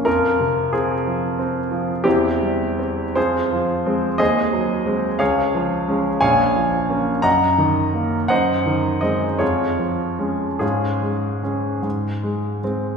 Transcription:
X:1
M:6/8
L:1/8
Q:3/8=58
K:Fphr
V:1 name="Grand piano"
[FB]2 [CFA]4 | [C=E=G]3 [FAc]3 | [K:Db] [Ace]3 [Adf]3 | [dfa]3 [egb]3 |
[ceg]2 e [FAd]3 | [DFA]4- [DFA] z |]
V:2 name="Grand piano" clef=bass
F,, C,2 F, C F, | =E,, =G, C F,, F, [A,C] | [K:Db] E,, G, [A,C] D,, F, [A,D] | B,,, F, [B,D] G,, E, B, |
G,, E, [A,C] F,, F, [A,D] | A,, A, [A,D] A,, A, [A,C] |]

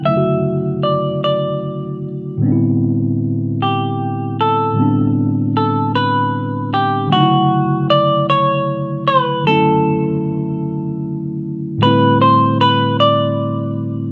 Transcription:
X:1
M:6/8
L:1/8
Q:3/8=51
K:Ador
V:1 name="Clean electric guitar"
e2 d d2 z | z3 G2 A- | A2 A B2 G | F2 d ^c2 B |
A4- A z | B c B d3 |]
V:2 name="Tine electric piano"
[^C,D,F,A,EF]6 | [A,,D,G,B,CDE]6 | [A,,D,G,B,CD]6 | [^C,D,F,A,^DE]6 |
[D,F,A,^CE]6 | [A,,D,G,A,CE]6 |]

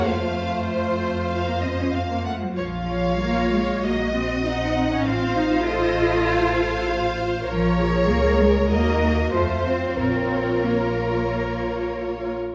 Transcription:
X:1
M:4/4
L:1/16
Q:1/4=96
K:Bbm
V:1 name="Violin section"
f4 c4 f2 e2 f2 g2 | f8 e4 g4 | f4 e4 f8 | B12 c4 |
d12- d2 z2 |]
V:2 name="Violin section"
c12- c2 z2 | d2 d6 e8 | c4 c4 c2 c6 | d8 e4 c4 |
B12- B2 z2 |]
V:3 name="Viola section"
F12- F2 z2 | F4 F4 G4 E4 | F4 =A2 A6 F4 | F2 A6 G4 F4 |
F12- F2 z2 |]
V:4 name="Cello section"
=A,8- A, B, C D C B, A, G, | F,4 B,2 A,2 B,2 C2 C3 D | C2 E2 F8- F2 z2 | F,4 B,2 A,2 B,2 B,2 =A,2 C2 |
C4 B,8- B,2 z2 |]
V:5 name="Double bass section" clef=bass
F,,12- F,,2 z2 | B,,,8 B,,,8 | =A,,,16 | B,,,4 D,,4 E,,4 F,,4 |
B,,,12- B,,,2 z2 |]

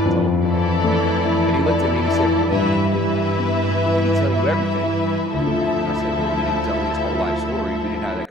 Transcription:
X:1
M:6/8
L:1/8
Q:3/8=43
K:Ddor
V:1 name="Violin section"
z [Ad]3 [Ad]2 | [Be] [Be]3 [Be]2 | [Ae]6 |]
V:2 name="Grand piano"
F,, F, A, E d E | G,, G, B, E e E | [D,,D,A,Fe]6 |]
V:3 name="Viola section"
z [E,E]3 [E,E]2 | [E,E] [E,E]3 [E,E]2 | [F,E]6 |]
V:4 name="Cello section" clef=bass
F,,3 F,,3 | G,,3 G,,3 | D,,6 |]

